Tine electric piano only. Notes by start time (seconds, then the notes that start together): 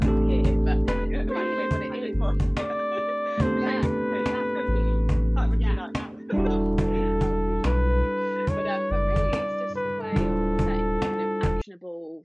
0.01 A3 C4 D4
0.06 G4 A4
3.38 A3 B3
3.42 D4 G4 A4
3.46 C4
6.32 G3 D4 E4
6.38 F#4 G4
6.46 A4
10.12 G3 D4 E4
10.18 F4 C5